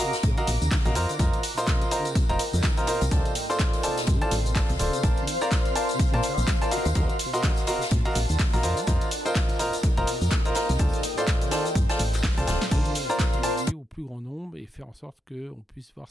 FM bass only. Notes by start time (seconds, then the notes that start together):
0.23 A2
0.47 A#1
0.61 D#2
0.85 A#1
0.95 F2
1.19 F2
2.29 F1
2.53 F2
3.02 C2
3.11 D2
4.07 G2
4.31 A1
4.70 C2
4.79 D1
5.03 A#1
6.14 A#2
6.38 A#1
6.86 D#2
6.95 D#2
7.91 A2
8.15 A#1
8.29 D#2
8.54 A#1
8.63 F2
8.87 F2
9.97 F1
10.21 F2
10.69 C2
10.79 D2
11.75 G2
11.99 A1
12.37 C2
12.47 D1
12.71 A#1